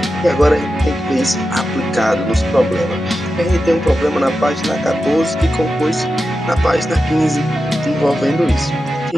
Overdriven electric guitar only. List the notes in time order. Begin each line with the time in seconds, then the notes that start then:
0.02 F#2 C#3 E3 A3 C#4 F#4
0.40 E3 A3 C#4 F#4
0.79 E3 A3 C#4
0.83 F#4
1.17 E3 A3 C#4 F#4
1.56 F#2 C#3 E3 A3 C#4 F#4
1.94 A3 C#4 F#4
1.98 E3
2.33 F#2 C#3 E3 A3 C#4 F#4
2.71 A3 C#4 F#4
2.75 E3
3.10 F#2 C#3 E3 A3 C#4 F#4
3.48 E3 A3 C#4 F#4
3.86 E3 A3 C#4
3.90 F#4
4.25 E3 A3 C#4 F#4
4.64 F#2 C#3 E3 A3 C#4 F#4
5.03 E3 A3 C#4 F#4
5.41 B2 F#3 A3 D#4 F#4
5.79 A3 D#4 F#4
6.18 B2 F#3 A3 D#4 F#4
6.56 D#4 F#4
6.60 A3
6.94 F#3 A3 D#4 F#4
7.33 A3 D#4 F#4
7.72 B2 F#3 A3 D#4 F#4
8.10 A3 D#4 F#4
8.49 C#3 E3 B3 C#4 G#4
8.87 C#4 G#4
8.91 B3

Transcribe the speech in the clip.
E agora a gente tem que ver isso aplicado nos problemas. A gente tem um problema na página 14 que conclui na página 15 envolvendo isso, que